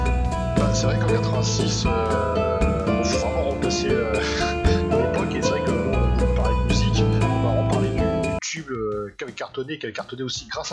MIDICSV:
0, 0, Header, 1, 7, 480
1, 0, Start_track
1, 0, Key_signature, 0, "minor"
1, 0, Tempo, 511073
1, 1012, Time_signature, 4, 2, 24, 8
1, 7877, End_track
2, 0, Start_track
2, 0, Title_t, "Nylon-string guitar"
2, 0, Program_c, 0, 24
2, 537, Note_on_c, 0, 72, 96
2, 1019, Note_off_c, 0, 72, 0
2, 1023, Note_on_c, 0, 71, 82
2, 1464, Note_off_c, 0, 71, 0
2, 1756, Note_on_c, 0, 67, 86
2, 1991, Note_off_c, 0, 67, 0
2, 1994, Note_on_c, 0, 71, 99
2, 2219, Note_off_c, 0, 71, 0
2, 2223, Note_on_c, 0, 76, 89
2, 2697, Note_off_c, 0, 76, 0
2, 2700, Note_on_c, 0, 74, 96
2, 2939, Note_off_c, 0, 74, 0
2, 2943, Note_on_c, 0, 72, 91
2, 3659, Note_on_c, 0, 69, 101
2, 3679, Note_off_c, 0, 72, 0
2, 4371, Note_off_c, 0, 69, 0
2, 4382, Note_on_c, 0, 69, 92
2, 4600, Note_off_c, 0, 69, 0
2, 4627, Note_on_c, 0, 71, 93
2, 5112, Note_off_c, 0, 71, 0
2, 5116, Note_on_c, 0, 72, 88
2, 5348, Note_off_c, 0, 72, 0
2, 5352, Note_on_c, 0, 74, 86
2, 5789, Note_off_c, 0, 74, 0
2, 5828, Note_on_c, 0, 71, 91
2, 6550, Note_off_c, 0, 71, 0
2, 6553, Note_on_c, 0, 69, 81
2, 6780, Note_on_c, 0, 67, 77
2, 6790, Note_off_c, 0, 69, 0
2, 7516, Note_on_c, 0, 69, 75
2, 7519, Note_off_c, 0, 67, 0
2, 7877, Note_off_c, 0, 69, 0
2, 7877, End_track
3, 0, Start_track
3, 0, Title_t, "Cuban tres"
3, 0, Program_c, 1, 25
3, 0, Note_on_c, 1, 59, 84
3, 281, Note_off_c, 1, 59, 0
3, 300, Note_on_c, 1, 64, 65
3, 762, Note_off_c, 1, 64, 0
3, 774, Note_on_c, 1, 71, 69
3, 1239, Note_off_c, 1, 71, 0
3, 1262, Note_on_c, 1, 69, 72
3, 1723, Note_off_c, 1, 69, 0
3, 1736, Note_on_c, 1, 64, 72
3, 2200, Note_off_c, 1, 64, 0
3, 2211, Note_on_c, 1, 69, 71
3, 2677, Note_off_c, 1, 69, 0
3, 2692, Note_on_c, 1, 65, 70
3, 2925, Note_off_c, 1, 65, 0
3, 2937, Note_on_c, 1, 62, 79
3, 3400, Note_off_c, 1, 62, 0
3, 3414, Note_on_c, 1, 65, 70
3, 3646, Note_off_c, 1, 65, 0
3, 3659, Note_on_c, 1, 62, 79
3, 4121, Note_off_c, 1, 62, 0
3, 4136, Note_on_c, 1, 65, 76
3, 4599, Note_off_c, 1, 65, 0
3, 4613, Note_on_c, 1, 76, 71
3, 5078, Note_off_c, 1, 76, 0
3, 5095, Note_on_c, 1, 71, 68
3, 5559, Note_off_c, 1, 71, 0
3, 5571, Note_on_c, 1, 68, 70
3, 6037, Note_off_c, 1, 68, 0
3, 6056, Note_on_c, 1, 71, 72
3, 6520, Note_off_c, 1, 71, 0
3, 6531, Note_on_c, 1, 67, 74
3, 6765, Note_off_c, 1, 67, 0
3, 6773, Note_on_c, 1, 64, 73
3, 7239, Note_off_c, 1, 64, 0
3, 7253, Note_on_c, 1, 67, 64
3, 7487, Note_off_c, 1, 67, 0
3, 7497, Note_on_c, 1, 64, 80
3, 7877, Note_off_c, 1, 64, 0
3, 7877, End_track
4, 0, Start_track
4, 0, Title_t, "Nylon-string guitar"
4, 0, Program_c, 2, 24
4, 531, Note_on_c, 2, 52, 44
4, 537, Note_on_c, 2, 56, 51
4, 543, Note_on_c, 2, 59, 52
4, 549, Note_on_c, 2, 64, 54
4, 762, Note_off_c, 2, 52, 0
4, 762, Note_off_c, 2, 64, 0
4, 765, Note_off_c, 2, 56, 0
4, 768, Note_off_c, 2, 59, 0
4, 773, Note_on_c, 2, 64, 62
4, 780, Note_on_c, 2, 59, 63
4, 788, Note_on_c, 2, 56, 63
4, 791, Note_on_c, 2, 52, 58
4, 990, Note_off_c, 2, 52, 0
4, 1001, Note_on_c, 2, 52, 74
4, 1003, Note_off_c, 2, 64, 0
4, 1006, Note_off_c, 2, 59, 0
4, 1009, Note_off_c, 2, 56, 0
4, 1012, Note_on_c, 2, 57, 71
4, 1018, Note_on_c, 2, 64, 67
4, 1020, Note_on_c, 2, 59, 73
4, 1477, Note_off_c, 2, 52, 0
4, 1483, Note_off_c, 2, 57, 0
4, 1486, Note_off_c, 2, 59, 0
4, 1486, Note_off_c, 2, 64, 0
4, 1493, Note_on_c, 2, 52, 45
4, 1501, Note_on_c, 2, 57, 52
4, 1505, Note_on_c, 2, 59, 52
4, 1510, Note_on_c, 2, 64, 53
4, 1951, Note_off_c, 2, 52, 0
4, 1957, Note_off_c, 2, 57, 0
4, 1960, Note_off_c, 2, 59, 0
4, 1962, Note_off_c, 2, 64, 0
4, 2450, Note_on_c, 2, 52, 52
4, 2457, Note_on_c, 2, 57, 50
4, 2465, Note_on_c, 2, 59, 49
4, 2471, Note_on_c, 2, 64, 59
4, 2679, Note_off_c, 2, 64, 0
4, 2681, Note_off_c, 2, 52, 0
4, 2685, Note_off_c, 2, 57, 0
4, 2689, Note_off_c, 2, 59, 0
4, 2690, Note_on_c, 2, 64, 71
4, 2701, Note_on_c, 2, 59, 62
4, 2711, Note_on_c, 2, 57, 55
4, 2920, Note_off_c, 2, 57, 0
4, 2921, Note_off_c, 2, 64, 0
4, 2924, Note_on_c, 2, 50, 65
4, 2927, Note_off_c, 2, 59, 0
4, 2931, Note_on_c, 2, 57, 68
4, 2936, Note_on_c, 2, 62, 75
4, 2947, Note_on_c, 2, 65, 75
4, 3398, Note_off_c, 2, 50, 0
4, 3402, Note_off_c, 2, 57, 0
4, 3404, Note_off_c, 2, 62, 0
4, 3410, Note_off_c, 2, 65, 0
4, 3412, Note_on_c, 2, 50, 46
4, 3420, Note_on_c, 2, 57, 52
4, 3430, Note_on_c, 2, 62, 52
4, 3434, Note_on_c, 2, 65, 59
4, 3882, Note_off_c, 2, 50, 0
4, 3886, Note_off_c, 2, 57, 0
4, 3887, Note_off_c, 2, 62, 0
4, 3889, Note_off_c, 2, 65, 0
4, 4369, Note_on_c, 2, 50, 50
4, 4378, Note_on_c, 2, 57, 51
4, 4386, Note_on_c, 2, 62, 56
4, 4387, Note_on_c, 2, 65, 50
4, 4593, Note_off_c, 2, 65, 0
4, 4599, Note_off_c, 2, 62, 0
4, 4601, Note_off_c, 2, 50, 0
4, 4605, Note_off_c, 2, 57, 0
4, 4605, Note_on_c, 2, 65, 71
4, 4611, Note_on_c, 2, 62, 65
4, 4621, Note_on_c, 2, 57, 60
4, 4838, Note_off_c, 2, 65, 0
4, 4841, Note_off_c, 2, 62, 0
4, 4847, Note_off_c, 2, 57, 0
4, 4853, Note_on_c, 2, 50, 78
4, 4854, Note_on_c, 2, 47, 68
4, 4860, Note_on_c, 2, 56, 72
4, 4866, Note_on_c, 2, 59, 76
4, 4870, Note_on_c, 2, 64, 76
4, 5321, Note_off_c, 2, 50, 0
4, 5323, Note_off_c, 2, 47, 0
4, 5326, Note_off_c, 2, 56, 0
4, 5329, Note_off_c, 2, 59, 0
4, 5331, Note_off_c, 2, 64, 0
4, 5332, Note_on_c, 2, 50, 53
4, 5336, Note_on_c, 2, 56, 55
4, 5344, Note_on_c, 2, 59, 51
4, 5348, Note_on_c, 2, 64, 58
4, 5800, Note_off_c, 2, 50, 0
4, 5803, Note_off_c, 2, 64, 0
4, 5804, Note_off_c, 2, 56, 0
4, 5808, Note_off_c, 2, 59, 0
4, 6283, Note_on_c, 2, 50, 48
4, 6298, Note_on_c, 2, 56, 50
4, 6302, Note_on_c, 2, 59, 50
4, 6306, Note_on_c, 2, 64, 55
4, 6518, Note_off_c, 2, 64, 0
4, 6519, Note_off_c, 2, 50, 0
4, 6525, Note_off_c, 2, 59, 0
4, 6526, Note_off_c, 2, 56, 0
4, 6529, Note_on_c, 2, 64, 74
4, 6536, Note_on_c, 2, 59, 62
4, 6542, Note_on_c, 2, 56, 66
4, 6544, Note_on_c, 2, 50, 62
4, 6761, Note_off_c, 2, 64, 0
4, 6765, Note_off_c, 2, 50, 0
4, 6765, Note_off_c, 2, 59, 0
4, 6768, Note_off_c, 2, 56, 0
4, 6769, Note_on_c, 2, 52, 61
4, 6781, Note_on_c, 2, 55, 66
4, 6784, Note_on_c, 2, 60, 72
4, 6787, Note_on_c, 2, 64, 78
4, 7242, Note_off_c, 2, 52, 0
4, 7248, Note_off_c, 2, 55, 0
4, 7250, Note_off_c, 2, 60, 0
4, 7251, Note_off_c, 2, 64, 0
4, 7254, Note_on_c, 2, 52, 49
4, 7263, Note_on_c, 2, 55, 52
4, 7269, Note_on_c, 2, 60, 59
4, 7270, Note_on_c, 2, 64, 56
4, 7711, Note_off_c, 2, 52, 0
4, 7717, Note_off_c, 2, 55, 0
4, 7719, Note_off_c, 2, 64, 0
4, 7721, Note_off_c, 2, 60, 0
4, 7877, End_track
5, 0, Start_track
5, 0, Title_t, "Upright bass"
5, 0, Program_c, 3, 32
5, 0, Note_on_c, 3, 35, 83
5, 262, Note_off_c, 3, 35, 0
5, 298, Note_on_c, 3, 35, 72
5, 519, Note_off_c, 3, 35, 0
5, 533, Note_on_c, 3, 33, 84
5, 1671, Note_off_c, 3, 33, 0
5, 1733, Note_on_c, 3, 40, 88
5, 2415, Note_off_c, 3, 40, 0
5, 2450, Note_on_c, 3, 38, 94
5, 3589, Note_off_c, 3, 38, 0
5, 3646, Note_on_c, 3, 38, 78
5, 4095, Note_off_c, 3, 38, 0
5, 4125, Note_on_c, 3, 38, 74
5, 4351, Note_off_c, 3, 38, 0
5, 4360, Note_on_c, 3, 40, 92
5, 5504, Note_off_c, 3, 40, 0
5, 5563, Note_on_c, 3, 35, 86
5, 6251, Note_off_c, 3, 35, 0
5, 6292, Note_on_c, 3, 33, 87
5, 7432, Note_off_c, 3, 33, 0
5, 7491, Note_on_c, 3, 40, 85
5, 7877, Note_off_c, 3, 40, 0
5, 7877, End_track
6, 0, Start_track
6, 0, Title_t, "Muted nylon-string guitar strokes"
6, 55, Note_on_c, 9, 29, 67
6, 148, Note_off_c, 9, 29, 0
6, 1963, Note_on_c, 9, 29, 65
6, 2057, Note_off_c, 9, 29, 0
6, 3893, Note_on_c, 9, 29, 71
6, 3987, Note_off_c, 9, 29, 0
6, 5811, Note_on_c, 9, 29, 66
6, 5905, Note_off_c, 9, 29, 0
6, 7722, Note_on_c, 9, 29, 63
6, 7816, Note_off_c, 9, 29, 0
6, 7877, End_track
7, 0, Start_track
7, 0, Title_t, "Drums"
7, 52, Note_on_c, 9, 60, 61
7, 53, Note_on_c, 9, 70, 69
7, 58, Note_on_c, 9, 75, 65
7, 61, Note_on_c, 9, 63, 33
7, 146, Note_off_c, 9, 60, 0
7, 147, Note_off_c, 9, 70, 0
7, 152, Note_off_c, 9, 75, 0
7, 155, Note_off_c, 9, 63, 0
7, 296, Note_on_c, 9, 70, 56
7, 297, Note_on_c, 9, 60, 34
7, 297, Note_on_c, 9, 63, 29
7, 390, Note_off_c, 9, 70, 0
7, 391, Note_off_c, 9, 60, 0
7, 391, Note_off_c, 9, 63, 0
7, 529, Note_on_c, 9, 60, 66
7, 529, Note_on_c, 9, 61, 83
7, 537, Note_on_c, 9, 70, 71
7, 539, Note_on_c, 9, 63, 80
7, 623, Note_off_c, 9, 60, 0
7, 623, Note_off_c, 9, 61, 0
7, 631, Note_off_c, 9, 70, 0
7, 633, Note_off_c, 9, 63, 0
7, 773, Note_on_c, 9, 60, 33
7, 778, Note_on_c, 9, 70, 26
7, 867, Note_off_c, 9, 60, 0
7, 872, Note_off_c, 9, 70, 0
7, 1015, Note_on_c, 9, 63, 34
7, 1017, Note_on_c, 9, 60, 65
7, 1017, Note_on_c, 9, 70, 73
7, 1022, Note_on_c, 9, 75, 63
7, 1108, Note_off_c, 9, 63, 0
7, 1111, Note_off_c, 9, 60, 0
7, 1111, Note_off_c, 9, 70, 0
7, 1116, Note_off_c, 9, 75, 0
7, 1257, Note_on_c, 9, 63, 34
7, 1351, Note_off_c, 9, 63, 0
7, 1495, Note_on_c, 9, 63, 87
7, 1496, Note_on_c, 9, 60, 60
7, 1503, Note_on_c, 9, 70, 74
7, 1589, Note_off_c, 9, 63, 0
7, 1590, Note_off_c, 9, 60, 0
7, 1596, Note_off_c, 9, 70, 0
7, 1735, Note_on_c, 9, 63, 33
7, 1742, Note_on_c, 9, 75, 65
7, 1743, Note_on_c, 9, 70, 28
7, 1829, Note_off_c, 9, 63, 0
7, 1836, Note_off_c, 9, 75, 0
7, 1837, Note_off_c, 9, 70, 0
7, 1970, Note_on_c, 9, 63, 30
7, 1976, Note_on_c, 9, 60, 65
7, 1979, Note_on_c, 9, 70, 72
7, 2064, Note_off_c, 9, 63, 0
7, 2070, Note_off_c, 9, 60, 0
7, 2073, Note_off_c, 9, 70, 0
7, 2210, Note_on_c, 9, 63, 30
7, 2304, Note_off_c, 9, 63, 0
7, 2450, Note_on_c, 9, 63, 80
7, 2454, Note_on_c, 9, 60, 71
7, 2454, Note_on_c, 9, 61, 81
7, 2458, Note_on_c, 9, 70, 74
7, 2460, Note_on_c, 9, 75, 62
7, 2544, Note_off_c, 9, 63, 0
7, 2548, Note_off_c, 9, 60, 0
7, 2548, Note_off_c, 9, 61, 0
7, 2552, Note_off_c, 9, 70, 0
7, 2554, Note_off_c, 9, 75, 0
7, 2692, Note_on_c, 9, 63, 76
7, 2696, Note_on_c, 9, 70, 27
7, 2786, Note_off_c, 9, 63, 0
7, 2790, Note_off_c, 9, 70, 0
7, 2927, Note_on_c, 9, 63, 34
7, 2929, Note_on_c, 9, 60, 65
7, 2936, Note_on_c, 9, 70, 73
7, 2937, Note_on_c, 9, 75, 58
7, 3021, Note_off_c, 9, 63, 0
7, 3023, Note_off_c, 9, 60, 0
7, 3030, Note_off_c, 9, 70, 0
7, 3031, Note_off_c, 9, 75, 0
7, 3167, Note_on_c, 9, 63, 32
7, 3261, Note_off_c, 9, 63, 0
7, 3404, Note_on_c, 9, 63, 92
7, 3411, Note_on_c, 9, 70, 71
7, 3412, Note_on_c, 9, 60, 60
7, 3498, Note_off_c, 9, 63, 0
7, 3505, Note_off_c, 9, 70, 0
7, 3506, Note_off_c, 9, 60, 0
7, 3646, Note_on_c, 9, 60, 36
7, 3648, Note_on_c, 9, 63, 34
7, 3653, Note_on_c, 9, 70, 29
7, 3740, Note_off_c, 9, 60, 0
7, 3742, Note_off_c, 9, 63, 0
7, 3747, Note_off_c, 9, 70, 0
7, 3884, Note_on_c, 9, 63, 30
7, 3887, Note_on_c, 9, 60, 58
7, 3888, Note_on_c, 9, 75, 65
7, 3896, Note_on_c, 9, 70, 67
7, 3978, Note_off_c, 9, 63, 0
7, 3981, Note_off_c, 9, 60, 0
7, 3982, Note_off_c, 9, 75, 0
7, 3990, Note_off_c, 9, 70, 0
7, 4122, Note_on_c, 9, 63, 29
7, 4131, Note_on_c, 9, 60, 33
7, 4137, Note_on_c, 9, 70, 57
7, 4216, Note_off_c, 9, 63, 0
7, 4225, Note_off_c, 9, 60, 0
7, 4230, Note_off_c, 9, 70, 0
7, 4362, Note_on_c, 9, 63, 78
7, 4365, Note_on_c, 9, 60, 66
7, 4365, Note_on_c, 9, 61, 78
7, 4376, Note_on_c, 9, 70, 67
7, 4455, Note_off_c, 9, 63, 0
7, 4459, Note_off_c, 9, 60, 0
7, 4459, Note_off_c, 9, 61, 0
7, 4470, Note_off_c, 9, 70, 0
7, 4607, Note_on_c, 9, 60, 36
7, 4618, Note_on_c, 9, 70, 28
7, 4701, Note_off_c, 9, 60, 0
7, 4712, Note_off_c, 9, 70, 0
7, 4843, Note_on_c, 9, 60, 69
7, 4844, Note_on_c, 9, 63, 33
7, 4855, Note_on_c, 9, 75, 61
7, 4860, Note_on_c, 9, 70, 68
7, 4937, Note_off_c, 9, 60, 0
7, 4938, Note_off_c, 9, 63, 0
7, 4949, Note_off_c, 9, 75, 0
7, 4954, Note_off_c, 9, 70, 0
7, 5079, Note_on_c, 9, 63, 34
7, 5093, Note_on_c, 9, 70, 59
7, 5173, Note_off_c, 9, 63, 0
7, 5187, Note_off_c, 9, 70, 0
7, 5324, Note_on_c, 9, 63, 84
7, 5329, Note_on_c, 9, 60, 58
7, 5336, Note_on_c, 9, 70, 74
7, 5418, Note_off_c, 9, 63, 0
7, 5423, Note_off_c, 9, 60, 0
7, 5430, Note_off_c, 9, 70, 0
7, 5570, Note_on_c, 9, 63, 34
7, 5570, Note_on_c, 9, 75, 65
7, 5577, Note_on_c, 9, 70, 27
7, 5663, Note_off_c, 9, 63, 0
7, 5664, Note_off_c, 9, 75, 0
7, 5671, Note_off_c, 9, 70, 0
7, 5810, Note_on_c, 9, 60, 62
7, 5811, Note_on_c, 9, 63, 32
7, 5818, Note_on_c, 9, 70, 66
7, 5904, Note_off_c, 9, 60, 0
7, 5905, Note_off_c, 9, 63, 0
7, 5912, Note_off_c, 9, 70, 0
7, 6052, Note_on_c, 9, 70, 59
7, 6054, Note_on_c, 9, 63, 32
7, 6146, Note_off_c, 9, 70, 0
7, 6148, Note_off_c, 9, 63, 0
7, 6287, Note_on_c, 9, 70, 73
7, 6294, Note_on_c, 9, 60, 67
7, 6294, Note_on_c, 9, 61, 77
7, 6294, Note_on_c, 9, 63, 82
7, 6294, Note_on_c, 9, 75, 70
7, 6381, Note_off_c, 9, 70, 0
7, 6388, Note_off_c, 9, 60, 0
7, 6388, Note_off_c, 9, 61, 0
7, 6388, Note_off_c, 9, 63, 0
7, 6388, Note_off_c, 9, 75, 0
7, 6522, Note_on_c, 9, 63, 75
7, 6535, Note_on_c, 9, 70, 27
7, 6616, Note_off_c, 9, 63, 0
7, 6629, Note_off_c, 9, 70, 0
7, 6773, Note_on_c, 9, 70, 71
7, 6775, Note_on_c, 9, 60, 69
7, 6775, Note_on_c, 9, 63, 32
7, 6778, Note_on_c, 9, 75, 60
7, 6867, Note_off_c, 9, 70, 0
7, 6869, Note_off_c, 9, 60, 0
7, 6869, Note_off_c, 9, 63, 0
7, 6872, Note_off_c, 9, 75, 0
7, 7020, Note_on_c, 9, 63, 33
7, 7114, Note_off_c, 9, 63, 0
7, 7253, Note_on_c, 9, 70, 73
7, 7254, Note_on_c, 9, 60, 58
7, 7256, Note_on_c, 9, 63, 96
7, 7347, Note_off_c, 9, 70, 0
7, 7348, Note_off_c, 9, 60, 0
7, 7350, Note_off_c, 9, 63, 0
7, 7493, Note_on_c, 9, 70, 30
7, 7495, Note_on_c, 9, 60, 34
7, 7503, Note_on_c, 9, 63, 31
7, 7587, Note_off_c, 9, 70, 0
7, 7589, Note_off_c, 9, 60, 0
7, 7597, Note_off_c, 9, 63, 0
7, 7733, Note_on_c, 9, 70, 68
7, 7735, Note_on_c, 9, 60, 65
7, 7739, Note_on_c, 9, 75, 65
7, 7743, Note_on_c, 9, 63, 31
7, 7826, Note_off_c, 9, 70, 0
7, 7829, Note_off_c, 9, 60, 0
7, 7833, Note_off_c, 9, 75, 0
7, 7837, Note_off_c, 9, 63, 0
7, 7877, End_track
0, 0, End_of_file